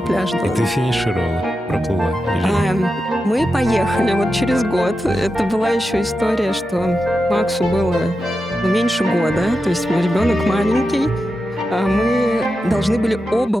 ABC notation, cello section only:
X:1
M:6/8
L:1/8
Q:3/8=71
K:Ebdor
V:1 name="Cello section" clef=bass
E,,3 B,,3 | [K:Bb] E,,3 E,,3 | F,,3 C,,3 | G,,3 D,,3 |
F,,3 F,,3 | B,3 D3 | E C B, G,3 | A,3 G,3 |]